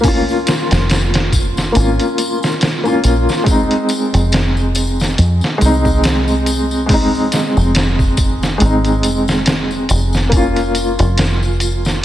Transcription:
0.00 0.43 C2 medium
0.00 1.72 A#3 medium
0.00 0.04 C#4 medium
0.00 0.08 F4 medium
0.00 kick medium
0.00 open hi-hat medium
0.04 1.71 C#4 medium
0.04 1.73 F4 medium
0.04 tambourine medium
0.29 tambourine soft
0.47 snare loud
0.47 closed hi-hat medium
0.47 tambourine medium
0.71 1.72 F1 medium
0.71 snare loud
0.71 closed hi-hat medium
0.71 tambourine soft
0.90 snare loud
0.90 closed hi-hat medium
0.90 tambourine soft
1.14 snare loud
1.14 closed hi-hat medium
1.14 tambourine soft
1.32 kick medium
1.32 closed hi-hat medium
1.32 tambourine medium
1.57 snare soft
1.57 tambourine soft
1.72 1.97 G#1 medium
1.72 2.79 A#3 medium
1.72 2.81 C#4 medium
1.72 closed hi-hat medium
1.72 tambourine medium
1.79 2.83 F4 medium
2.00 closed hi-hat soft
2.00 tambourine soft
2.18 closed hi-hat medium
2.18 tambourine medium
2.43 snare medium
2.43 tambourine soft
2.61 snare loud
2.61 closed hi-hat medium
2.61 tambourine soft
2.84 3.42 A#3 medium
2.84 3.42 C#4 medium
2.84 3.43 F4 medium
2.84 tambourine soft
3.04 3.25 A#1 medium
3.04 closed hi-hat medium
3.04 tambourine medium
3.29 snare soft
3.29 tambourine soft
3.44 5.55 G#3 medium
3.44 5.57 C4 medium
3.44 kick loud
3.44 closed hi-hat medium
3.44 tambourine medium
3.51 5.59 D#4 medium
3.71 closed hi-hat soft
3.71 tambourine soft
3.89 closed hi-hat medium
3.89 tambourine medium
4.14 5.15 F1 medium
4.14 closed hi-hat soft
4.14 tambourine soft
4.32 snare loud
4.32 closed hi-hat medium
4.32 tambourine soft
4.57 tambourine soft
4.75 closed hi-hat medium
4.75 tambourine medium
5.00 snare soft
5.00 tambourine soft
5.18 5.40 F2 medium
5.18 closed hi-hat medium
5.18 tambourine soft
5.41 snare soft
5.41 tambourine soft
5.58 7.29 C2 medium
5.58 6.84 G#3 medium
5.58 6.86 C4 medium
5.58 closed hi-hat medium
5.58 tambourine medium
5.65 6.87 D#4 loud
5.85 kick medium
5.85 tambourine soft
6.03 snare loud
6.03 closed hi-hat medium
6.03 tambourine soft
6.28 tambourine soft
6.46 closed hi-hat medium
6.46 tambourine medium
6.71 tambourine soft
6.86 8.55 G#3 medium
6.86 8.57 C4 medium
6.86 kick loud
6.86 open hi-hat medium
6.90 8.59 D#4 medium
6.90 tambourine soft
7.15 tambourine soft
7.32 snare medium
7.32 closed hi-hat medium
7.32 tambourine medium
7.57 8.57 F1 loud
7.57 tambourine soft
7.75 snare loud
7.75 closed hi-hat medium
7.75 tambourine soft
7.99 kick medium
7.99 tambourine soft
8.17 kick medium
8.17 closed hi-hat medium
8.17 tambourine medium
8.43 snare soft
8.43 tambourine soft
8.58 9.04 G#1 medium
8.58 10.27 G#3 medium
8.58 10.28 C4 medium
8.58 closed hi-hat medium
8.58 tambourine soft
8.65 10.30 D#4 medium
8.85 closed hi-hat soft
8.85 tambourine soft
9.03 9.86 F1 loud
9.03 closed hi-hat medium
9.03 tambourine medium
9.28 snare medium
9.28 tambourine soft
9.46 snare loud
9.46 closed hi-hat medium
9.46 tambourine soft
9.71 tambourine soft
9.89 10.95 F1 medium
9.89 closed hi-hat medium
9.89 tambourine medium
10.13 snare soft
10.13 tambourine soft
10.29 12.04 A#3 medium
10.29 12.04 C#4 medium
10.29 kick loud
10.29 closed hi-hat medium
10.29 tambourine soft
10.37 12.04 F4 medium
10.56 closed hi-hat soft
10.56 tambourine soft
10.75 closed hi-hat medium
10.75 tambourine medium
10.99 12.00 F1 loud
10.99 closed hi-hat soft
10.99 tambourine soft
11.18 snare loud
11.18 closed hi-hat medium
11.18 tambourine soft
11.43 tambourine soft
11.60 closed hi-hat medium
11.60 tambourine medium
11.85 snare soft
11.85 tambourine soft

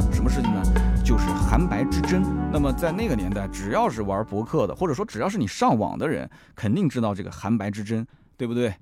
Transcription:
0.00 0.10 G1 medium
0.00 1.36 B2 medium
0.00 0.11 G3 medium
0.00 1.36 A3 medium
0.00 1.36 B3 medium
0.00 0.13 E4 medium
0.00 1.36 F#5 medium
0.00 kick loud
0.00 shaker medium
0.13 0.31 B3 medium
0.13 kick medium
0.13 shaker soft
0.32 shaker soft
0.44 0.63 F#3 loud
0.44 low woodblock medium
0.64 1.10 A1 medium
0.64 shaker medium
0.76 cross-stick medium
0.76 shaker medium
0.96 kick medium
0.96 shaker soft
1.08 1.23 G1 medium
1.08 1.42 D4 medium
1.27 1.35 C#4 medium
1.27 low woodblock medium
1.27 shaker medium
1.40 1.55 G1 loud
1.40 3.93 D3 medium
1.40 1.71 G3 medium
1.40 3.93 B3 medium
1.40 2.36 C#4 medium
1.40 3.93 F#4 medium
1.40 kick loud
1.40 shaker medium
1.60 shaker soft
1.72 1.90 D4 medium
1.91 2.57 D2 medium
1.91 shaker medium
2.04 2.22 F#3 medium
2.04 cross-stick loud
2.04 low woodblock medium
2.04 shaker medium
2.24 shaker soft
2.36 2.70 B3 medium
2.55 2.65 D1 medium
2.55 kick medium
2.55 shaker medium
2.68 3.34 C#4 medium
2.68 shaker soft
2.87 2.94 F#4 medium
2.87 low woodblock medium
2.87 shaker soft
3.00 3.30 G3 medium
3.00 kick medium
3.19 3.65 G1 medium
3.19 shaker medium
3.32 3.50 D4 medium
3.32 3.84 D4 loud
3.32 cross-stick loud
3.32 shaker medium
3.52 shaker soft
3.63 3.78 D1 medium
3.63 3.82 F#3 loud
3.63 low woodblock medium
3.83 3.95 E4 loud
3.83 shaker medium
3.95 4.10 D2 loud
3.95 6.48 D3 medium
3.95 6.48 A3 medium
3.95 5.19 D4 loud
3.95 6.48 F#4 medium
3.95 6.48 C#5 medium
3.95 kick loud
3.95 shaker medium
4.16 shaker soft
4.47 5.03 A1 medium
4.47 4.54 F#4 medium
4.47 low woodblock medium
4.47 shaker medium
4.59 4.90 A3 medium
4.59 cross-stick medium
4.59 shaker medium
4.79 shaker soft
4.92 5.10 D4 medium
5.11 5.20 A1 medium
5.11 kick loud
5.11 shaker medium
5.23 5.41 F#3 loud
5.23 kick loud
5.23 low woodblock medium
5.23 shaker soft
5.43 shaker soft
5.74 6.05 D2 medium
5.74 shaker medium
5.87 cross-stick loud
5.87 shaker medium
6.06 6.16 A1 loud
6.06 6.14 F#4 medium
6.06 low woodblock medium
6.06 shaker soft
6.19 6.39 F#2 medium
6.19 6.50 A3 medium
6.38 6.48 D1 loud
6.38 shaker medium

